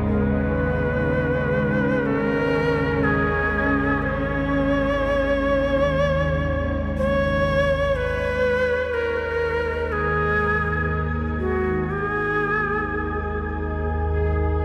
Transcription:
Already playing: G#1 D#2 G#2 C#3 G#3 B3 D#4
0.07 A#4
0.24 B4
0.30 C#4
2.06 A4
2.20 A#4
3.04 G#4
4.03 C5
4.16 C#5
6.98 C#5
7.95 G#1 D#2 G#4 B4
8.94 A#4
9.92 G#4
11.39 F#4
11.91 G#4

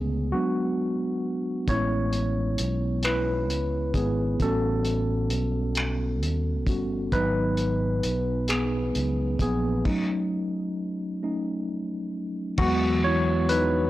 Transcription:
Already playing: C#2 D3 A3 B3 C#4 G#4
0.32 F#3 G#3 B3 D4 F#4
1.68 A1 G#3 B3 C#4 E4 C#5, kick, closed hi-hat
2.13 closed hi-hat
2.58 B1, closed hi-hat
3.03 E4 B4, finger snap, closed hi-hat
3.50 C#2, closed hi-hat
3.94 G#1 B3 G#4, kick, closed hi-hat
4.40 A1 G3 B3 C#4 F#4 A4, kick, closed hi-hat
4.85 closed hi-hat
5.30 B1, closed hi-hat
5.75 finger snap, closed hi-hat
6.23 D#2, closed hi-hat
6.67 G1 G3 B3 C#4 F#4, kick, closed hi-hat
7.12 G#1 F#3 B3 D#4 B4, kick, closed hi-hat
7.57 closed hi-hat
8.03 B1, closed hi-hat
8.48 B3 G#4, finger snap, closed hi-hat
8.95 C#2, closed hi-hat
9.39 A#1 B3 G#4, kick, closed hi-hat
9.85 F#3 A3 C#4 D#4, kick, crash
11.23 A3 C#4 D#4
12.58 E2 E3 F#3 G#3 B3 F#4, kick, crash
13.04 E4 C#5
13.49 D#4 B4, closed hi-hat

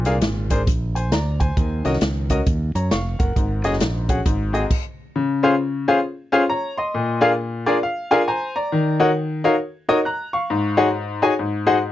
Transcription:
Already playing: A#2
0.05 C2 D4 G#4 A#4 F5, snare, closed hi-hat
0.21 G#1, snare, closed hi-hat
0.50 D4 G#4 A#4 C5, kick, closed hi-hat
0.67 A#1, kick, closed hi-hat
0.95 C5 G#5, closed hi-hat
1.12 D2 D5 A#5, snare, closed hi-hat
1.40 C5 G#5, kick, closed hi-hat
1.57 D#2 D#3, kick, closed hi-hat
1.85 C2 C#4 F#4 A#4 D#5, snare, closed hi-hat
1.93 snare
2.01 C#2, snare, closed hi-hat
2.30 C#4 F#4 A#4 D#5, kick, closed hi-hat
2.46 D#2, kick, closed hi-hat
2.75 F#2 C#5 A#5, closed hi-hat
2.91 F1 F5 C#6, snare, closed hi-hat
3.19 F#1 A#4 F#5, kick, closed hi-hat
3.36 G#1 G#2, kick, closed hi-hat
3.64 F#1 C#4 F#4 G#4 D#5, snare, closed hi-hat
3.73 snare
3.80 A#1, snare, closed hi-hat
4.09 C#4 F#4 G#4 F#5, kick, closed hi-hat
4.26 G#1 G#2, kick, closed hi-hat
4.53 C4 F#4 G#4 D#5, closed hi-hat
4.71 kick, crash
5.16 C#3
5.43 C#4 F4 G#4 C5 F5
5.88 C#4 F4 G#4 C5 F5
6.32 C#4 F4 G#4 C5 F5
6.50 C#5 A#5
6.77 D#5 C6
6.94 A#2
7.21 D4 F4 G#4 A#4 F5
7.66 D4 F4 G#4 A#4 D5
7.83 F5
8.11 D4 F4 G#4 A#4 F5 G#5
8.28 C5 G#5 A#5
8.56 D5 A#5
8.72 D#3
9.00 D#4 F#4 A#4 C#5 F#5
9.44 D#4 F#4 A#4 C#5 F5
9.89 D#4 F#4 A#4 C#5 D#5
10.05 A#5 F#6
10.33 F5 C#6
10.50 G#2
10.77 D#4 F#4 G#4 C#5 F#5
11.22 D#4 F#4 G#4 C#5 G#5
11.39 G#2
11.67 D#4 F#4 G#4 C5 F#5

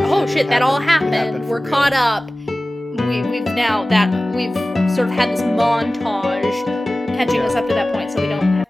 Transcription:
0.00 D3 G4
1.00 A3 F#4
2.48 A4
2.98 B2 B4
3.23 B3 D4
3.46 B3 E5
3.68 B3 D4
3.90 F#3
4.12 B3 D4
4.33 B3
4.55 B3 D4 D5
4.75 F#3 E5
4.96 B3 D4
5.17 B3 D5
5.38 B3 D4
5.60 D3 D5
5.81 B3 D4
6.01 B3
6.23 B3 D4 C#5
6.43 D4 B4
6.66 B3 D4
6.86 B3 A4
7.08 B3 D4
7.28 D4 B4
7.49 B3 D4
7.70 B3 C#5
7.94 B3 D4
8.17 D3 D5
8.41 F#3 D4

